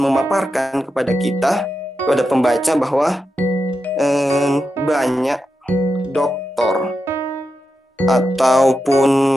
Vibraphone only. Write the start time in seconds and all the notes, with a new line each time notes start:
1.08 B4
1.53 D#5
2.00 C#5
3.39 B4
3.84 D#5
4.30 C#5
5.68 B4
6.15 D#5
6.61 C#5
7.99 B4
8.45 D#5
8.92 C#5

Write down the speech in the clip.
memaparkan kepada kita kepada pembaca bahwa eh, banyak doktor ataupun